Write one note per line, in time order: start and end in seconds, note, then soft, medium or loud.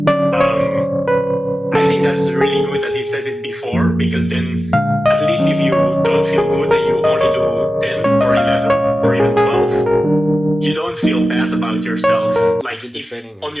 0.06 0.51 D3 medium
0.06 0.51 F#3 soft
0.06 0.52 C#4 medium
0.06 0.34 D5 loud
0.33 0.40 C5 medium
0.40 1.09 C#5 loud
1.08 1.76 B4 medium
1.73 2.03 D3 soft
1.73 2.03 F#3 soft
1.73 2.04 C#4 medium
1.73 2.43 A4 medium
2.41 4.03 G#4 medium
3.72 4.68 F#2 soft
3.72 4.69 F3 soft
3.72 4.69 A#3 medium
4.73 5.36 A#2 medium
4.73 5.36 D3 medium
4.73 5.36 G#3 soft
4.73 5.07 F5 medium
5.06 5.74 D#5 loud
5.39 6.34 D#3 medium
5.39 6.35 F#3 soft
5.39 6.35 C#4 medium
5.72 6.07 C#5 loud
6.05 6.39 A#4 medium
6.38 6.53 G#4 medium
6.71 7.02 A#4 loud
7.04 7.22 D#5 medium
7.21 7.84 C#5 medium
8.04 9.02 A#2 medium
8.04 9.03 G#3 medium
8.04 9.03 C#4 medium
8.04 8.20 C#5 medium
8.21 8.38 D#5 loud
8.37 8.72 F5 medium
8.70 9.05 C#5 loud
9.03 9.34 A#2 soft
9.03 9.34 G#3 soft
9.03 9.34 C#4 medium
9.03 9.21 A#4 medium
9.20 9.27 G#4 medium
9.37 9.54 G#4 medium
9.53 9.88 F#4 medium
9.86 11.49 A#4 medium
10.03 10.48 D#3 medium
10.03 10.48 G3 soft
10.03 10.48 D4 medium
11.03 11.47 F#3 medium
11.03 11.48 A#3 medium
11.03 11.48 D#4 medium
12.04 12.38 C#5 loud
12.36 12.61 A#4 medium